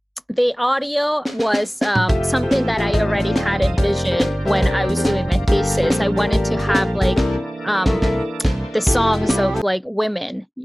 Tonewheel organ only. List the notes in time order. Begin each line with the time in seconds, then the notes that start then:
2.10 F3 A3 E4 G4
2.94 F3 C4 D#4 A4
3.37 C5
3.63 D#5
3.78 G3 C4 C#4 A#4
3.84 D4
5.49 G3 A3 F4 A4
5.53 A#3
7.19 E3 A#3 D4 A4
8.45 C5
8.72 D5